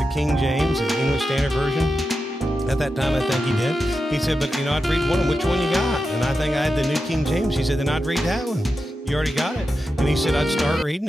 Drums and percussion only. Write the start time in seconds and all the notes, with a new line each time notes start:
0.17 closed hi-hat
0.29 kick, closed hi-hat
0.59 kick, closed hi-hat
0.77 closed hi-hat
0.89 snare, clap, closed hi-hat
1.20 closed hi-hat
1.38 kick, snare, closed hi-hat
1.50 kick, closed hi-hat
1.80 kick, closed hi-hat
1.99 snare, closed hi-hat
2.10 snare, clap, closed hi-hat
2.41 closed hi-hat
2.59 closed hi-hat
2.71 kick, closed hi-hat
3.01 kick, closed hi-hat
3.20 closed hi-hat
3.32 snare, clap, closed hi-hat
3.62 closed hi-hat
3.80 kick, snare, closed hi-hat
3.92 closed hi-hat
4.23 kick, closed hi-hat
4.41 snare, closed hi-hat
4.53 snare, clap, closed hi-hat
4.71 kick
4.83 kick, closed hi-hat
5.02 closed hi-hat
5.14 kick, closed hi-hat, cowbell
5.44 kick, closed hi-hat, cowbell
5.62 closed hi-hat
5.74 snare, clap, closed hi-hat, cowbell
6.04 open hi-hat
6.23 kick, snare, closed hi-hat
6.35 kick, closed hi-hat, cowbell
6.65 kick, closed hi-hat
6.84 snare, closed hi-hat
6.95 snare, clap, closed hi-hat, cowbell
7.26 open hi-hat, cowbell
7.44 closed hi-hat
7.56 kick, closed hi-hat, cowbell
7.86 kick, closed hi-hat, cowbell
8.05 closed hi-hat
8.16 snare, clap, closed hi-hat, cowbell
8.47 open hi-hat
8.65 kick, snare, closed hi-hat
8.77 closed hi-hat, cowbell
9.07 kick, closed hi-hat
9.26 snare, closed hi-hat
9.38 snare, clap, closed hi-hat, cowbell
9.56 kick
9.68 kick, open hi-hat, cowbell
9.86 closed hi-hat
9.98 kick, closed hi-hat, cowbell
10.28 kick, closed hi-hat, cowbell
10.47 closed hi-hat
10.59 snare, clap, closed hi-hat, cowbell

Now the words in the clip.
a King James, the English Standard Version. At that time, I think he did. He said, but you know, I'd read one of them. Which one you got? And I think I had the New King James. He said, then I'd read that one. You already got it. And he said, I'd start reading